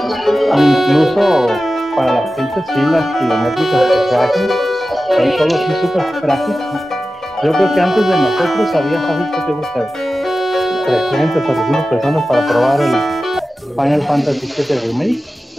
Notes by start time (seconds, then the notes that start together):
Already playing: B4 D5 F#5
0.11 D5 F#5
0.25 C#4 A#4 C#5 F#5
0.56 F#4 A#4 C#5 F#5
0.71 C#5 F#5
0.88 A#4 C#5 F#5
1.17 F#4 A#4 C#5 F#5
1.32 C#5 F#5
1.47 E4 A4 C#5 E5 A5
1.76 E4 A4 E5 A5
1.92 E4 A4 A5
2.07 E4 A4 C#5 E5 A5
2.38 E4 A4 E5 A5
2.52 E4 A4 A5
2.68 D4 A4 D5 F#5
2.99 A4 D5 F#5
3.13 E4 D5 F#5
3.29 A4 D5 F#5
3.56 F#4 A4
3.60 D5 F#5
3.74 D5 F#5
3.89 B4 D5 F#5
4.17 A4 B4 D5 F#5
4.32 B4 F#5
4.37 D5
4.48 B4 D5 F#5
4.79 B4 D5 F#5
4.97 D5 F#5
5.09 F#4 A#4 C#5 F#5
5.18 E4
5.22 F#4
5.37 A#4
5.41 C#5 F#5
5.52 F#4 F#5
5.56 C#5
5.69 A#4 C#5 F#5
5.98 E4 A#4 C#5 F#5
6.12 D4 C#5 F#5
6.21 E4
6.28 D4 B4 D5 F#5
6.58 B4 D5 F#5
6.75 D5 F#5
6.90 B4 D5 F#5
7.22 B4 D5 F#5
7.37 D5 F#5
7.52 D4 A4 D5 F#5
7.83 F#4 A4 D5 F#5
7.98 D5 F#5
8.12 A4 D5 F#5
8.42 E4 A4 D5 F#5
8.58 D5 F#5
8.72 D4 B4 D5 F#5
9.03 B4 D5 F#5
9.19 D5 F#5
9.32 B4 D5 F#5
9.62 B4 D5 F#5
9.79 D5 F#5
9.93 C#4 A#4 C#5 F#5
10.23 F#4 A#4 C#5 F#5
10.39 C#5 F#5
10.52 A#4 C#5 F#5
10.83 F#4 A#4 C#5 F#5
10.98 C#5 F#5
11.13 E4 A4 C#5 E5 A5
11.44 E4 A4 E5 A5
11.57 E4 A4 A5
11.73 E4 A4 C#5 E5 A5
12.02 E4 A4 E5 A5
12.17 E4 A4 A5
12.33 D4 A4 D5 F#5
12.63 A4 D5 F#5
12.77 E4 D5 F#5
12.93 A4 D5 F#5
13.22 F#4 A4 D5 F#5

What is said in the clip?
incluso para las pinches filas kilométricas que se hacen, fue todo así súper, súper ágil. Yo creo que antes de nosotros había fácil que te gusta 300, 400 personas para probar el Final Fantasy VII Remake.